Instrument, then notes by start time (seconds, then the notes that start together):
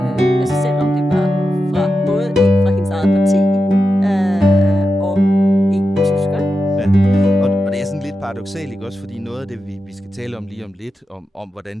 nylon-string guitar
Already playing: B2 C3 G3 D4 E4 G4
0.18 C3 F#4
0.49 D3
0.81 D4
1.11 F#3 D4
1.74 F#3 D4
2.07 D4
2.36 G2 B4
3.02 G3 D4
3.70 G3 B3
4.40 G2 D4
5.16 G3
5.96 D3 B4
6.39 D4
6.84 G2
6.94 G3
7.04 B3
7.14 D4
7.24 B4